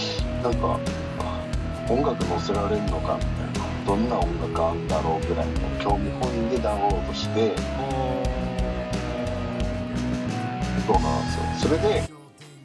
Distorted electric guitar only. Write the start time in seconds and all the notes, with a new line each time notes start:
Already playing: A2 E3 A3
0.17 E2 B2 E3
0.84 E2 B2 E3
1.17 B2 E3
2.17 E2 B2 E3
2.52 B2 E3
2.85 E2 B2 E3
3.52 E2 B2 E3
3.86 B2 E3
4.87 E2 B2 E3
5.21 B2 E3
5.55 C#3 G#3 C#4
6.22 C#3 G#3 C#4
6.56 G#3 C#4
7.56 C#3 G#3 C#4
7.89 G#3 C#4
8.23 B2 F#3 B3
8.91 B2 F#3 B3
9.25 F#3 B3
10.27 B2 F#3 B3
10.60 F#3 B3
10.93 E2 B2 E3
11.28 B2 E3
11.60 E2 B2 E3
11.93 B2 E3